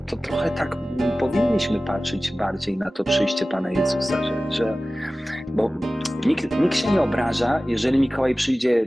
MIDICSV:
0, 0, Header, 1, 3, 480
1, 0, Start_track
1, 0, Tempo, 689655
1, 933, Time_signature, 4, 2, 24, 8
1, 5917, End_track
2, 0, Start_track
2, 0, Title_t, "Nylon-string guitar"
2, 0, Program_c, 0, 24
2, 0, Note_on_c, 0, 60, 91
2, 0, Note_on_c, 0, 65, 79
2, 0, Note_on_c, 0, 67, 79
2, 0, Note_on_c, 0, 68, 75
2, 0, Note_on_c, 0, 74, 91
2, 180, Note_off_c, 0, 60, 0
2, 183, Note_off_c, 0, 65, 0
2, 185, Note_off_c, 0, 67, 0
2, 189, Note_off_c, 0, 68, 0
2, 192, Note_off_c, 0, 74, 0
2, 208, Note_on_c, 0, 60, 82
2, 210, Note_on_c, 0, 65, 69
2, 215, Note_on_c, 0, 68, 69
2, 217, Note_on_c, 0, 67, 68
2, 219, Note_on_c, 0, 74, 80
2, 662, Note_off_c, 0, 60, 0
2, 663, Note_off_c, 0, 65, 0
2, 666, Note_off_c, 0, 67, 0
2, 666, Note_off_c, 0, 68, 0
2, 668, Note_off_c, 0, 74, 0
2, 686, Note_on_c, 0, 60, 77
2, 690, Note_on_c, 0, 65, 73
2, 693, Note_on_c, 0, 67, 72
2, 695, Note_on_c, 0, 68, 79
2, 699, Note_on_c, 0, 74, 96
2, 901, Note_off_c, 0, 60, 0
2, 903, Note_off_c, 0, 65, 0
2, 904, Note_off_c, 0, 67, 0
2, 906, Note_off_c, 0, 68, 0
2, 908, Note_off_c, 0, 74, 0
2, 923, Note_on_c, 0, 60, 87
2, 929, Note_on_c, 0, 65, 87
2, 935, Note_on_c, 0, 67, 84
2, 942, Note_on_c, 0, 68, 79
2, 947, Note_on_c, 0, 74, 99
2, 2100, Note_off_c, 0, 60, 0
2, 2102, Note_off_c, 0, 65, 0
2, 2106, Note_off_c, 0, 67, 0
2, 2109, Note_off_c, 0, 68, 0
2, 2112, Note_off_c, 0, 74, 0
2, 2129, Note_on_c, 0, 60, 76
2, 2133, Note_on_c, 0, 65, 72
2, 2134, Note_on_c, 0, 67, 73
2, 2137, Note_on_c, 0, 68, 75
2, 2141, Note_on_c, 0, 74, 84
2, 2583, Note_off_c, 0, 60, 0
2, 2584, Note_off_c, 0, 65, 0
2, 2585, Note_off_c, 0, 67, 0
2, 2587, Note_off_c, 0, 68, 0
2, 2589, Note_off_c, 0, 74, 0
2, 2608, Note_on_c, 0, 60, 80
2, 2611, Note_on_c, 0, 65, 76
2, 2613, Note_on_c, 0, 67, 75
2, 2617, Note_on_c, 0, 68, 75
2, 2620, Note_on_c, 0, 74, 85
2, 2822, Note_off_c, 0, 60, 0
2, 2823, Note_off_c, 0, 65, 0
2, 2825, Note_off_c, 0, 67, 0
2, 2827, Note_off_c, 0, 68, 0
2, 2828, Note_off_c, 0, 74, 0
2, 2842, Note_on_c, 0, 60, 91
2, 2848, Note_on_c, 0, 63, 83
2, 2853, Note_on_c, 0, 67, 90
2, 2860, Note_on_c, 0, 70, 84
2, 2867, Note_on_c, 0, 75, 107
2, 4019, Note_off_c, 0, 60, 0
2, 4022, Note_off_c, 0, 63, 0
2, 4024, Note_off_c, 0, 67, 0
2, 4028, Note_off_c, 0, 70, 0
2, 4032, Note_off_c, 0, 75, 0
2, 4049, Note_on_c, 0, 60, 78
2, 4053, Note_on_c, 0, 63, 73
2, 4055, Note_on_c, 0, 67, 73
2, 4058, Note_on_c, 0, 70, 75
2, 4063, Note_on_c, 0, 75, 86
2, 4503, Note_off_c, 0, 60, 0
2, 4504, Note_off_c, 0, 63, 0
2, 4506, Note_off_c, 0, 67, 0
2, 4507, Note_off_c, 0, 70, 0
2, 4509, Note_off_c, 0, 75, 0
2, 4529, Note_on_c, 0, 60, 84
2, 4531, Note_on_c, 0, 63, 73
2, 4534, Note_on_c, 0, 67, 79
2, 4537, Note_on_c, 0, 70, 72
2, 4539, Note_on_c, 0, 75, 93
2, 4742, Note_off_c, 0, 60, 0
2, 4744, Note_off_c, 0, 63, 0
2, 4745, Note_off_c, 0, 67, 0
2, 4747, Note_off_c, 0, 70, 0
2, 4747, Note_off_c, 0, 75, 0
2, 4763, Note_on_c, 0, 60, 91
2, 4769, Note_on_c, 0, 65, 87
2, 4775, Note_on_c, 0, 68, 81
2, 4781, Note_on_c, 0, 70, 83
2, 4786, Note_on_c, 0, 75, 100
2, 5917, Note_off_c, 0, 60, 0
2, 5917, Note_off_c, 0, 65, 0
2, 5917, Note_off_c, 0, 68, 0
2, 5917, Note_off_c, 0, 70, 0
2, 5917, Note_off_c, 0, 75, 0
2, 5917, End_track
3, 0, Start_track
3, 0, Title_t, "Fretless electric bass"
3, 0, Program_c, 1, 35
3, 0, Note_on_c, 1, 29, 84
3, 170, Note_off_c, 1, 29, 0
3, 211, Note_on_c, 1, 29, 98
3, 657, Note_off_c, 1, 29, 0
3, 690, Note_on_c, 1, 29, 94
3, 889, Note_off_c, 1, 29, 0
3, 931, Note_on_c, 1, 29, 87
3, 1857, Note_off_c, 1, 29, 0
3, 2133, Note_on_c, 1, 36, 83
3, 2233, Note_off_c, 1, 36, 0
3, 2611, Note_on_c, 1, 36, 94
3, 2809, Note_off_c, 1, 36, 0
3, 2852, Note_on_c, 1, 39, 94
3, 3778, Note_off_c, 1, 39, 0
3, 3809, Note_on_c, 1, 39, 88
3, 4008, Note_off_c, 1, 39, 0
3, 4051, Note_on_c, 1, 39, 95
3, 4498, Note_off_c, 1, 39, 0
3, 4529, Note_on_c, 1, 39, 98
3, 4728, Note_off_c, 1, 39, 0
3, 4770, Note_on_c, 1, 32, 90
3, 5917, Note_off_c, 1, 32, 0
3, 5917, End_track
0, 0, End_of_file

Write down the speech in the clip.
to trochę tak powinniśmy patrzeć bardziej na to przyjście Pana Jezusa, że, że bo nikt, nikt się nie obraża, jeżeli Mikołaj przyjdzie